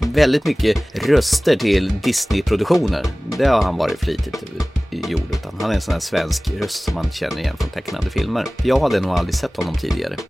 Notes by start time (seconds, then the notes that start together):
0.02 kick, cross-stick, ride
0.18 kick, ride
0.46 cross-stick, ride
0.59 kick, ride
0.75 kick, cross-stick, ride
1.03 cross-stick, ride
1.16 kick, ride
1.33 kick, cross-stick, ride
1.61 cross-stick, ride
1.74 kick, ride
1.89 kick, ride
2.04 cross-stick
2.17 ride
2.30 kick, cross-stick, ride
2.46 kick, ride
2.74 cross-stick, ride
2.88 kick, ride
3.04 kick, cross-stick, ride
3.32 cross-stick, ride
3.45 kick, ride
3.61 kick, cross-stick, ride
3.89 cross-stick, ride
4.02 kick, ride
4.18 kick, ride
4.34 cross-stick
4.47 ride
4.60 kick, cross-stick, ride
4.76 kick, ride
5.03 cross-stick, ride
5.17 kick, ride
5.33 kick, cross-stick, ride
5.60 cross-stick, ride
5.74 kick, ride
5.90 kick, cross-stick, ride
6.17 cross-stick, ride
6.31 kick, ride
6.47 kick, ride
6.62 cross-stick
6.74 ride
6.87 kick, cross-stick, ride
7.03 kick, ride
7.31 cross-stick, ride
7.44 kick, ride
7.60 kick, cross-stick, ride
7.88 cross-stick, ride
8.02 kick, ride
8.18 kick, cross-stick, ride
8.46 cross-stick, ride
8.58 kick, ride
8.75 kick, ride
8.90 cross-stick
9.03 ride
9.17 kick, cross-stick, ride
9.33 kick, ride
9.61 cross-stick, ride
9.74 kick, ride
9.90 kick, cross-stick, ride
10.18 cross-stick, ride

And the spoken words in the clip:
väldigt mycket röster till Disney-produktioner. Det har han varit flitigt gjord utan han är en sån här svensk röst som man känner igen från tecknade filmer. Jag hade nog aldrig sett honom tidigare.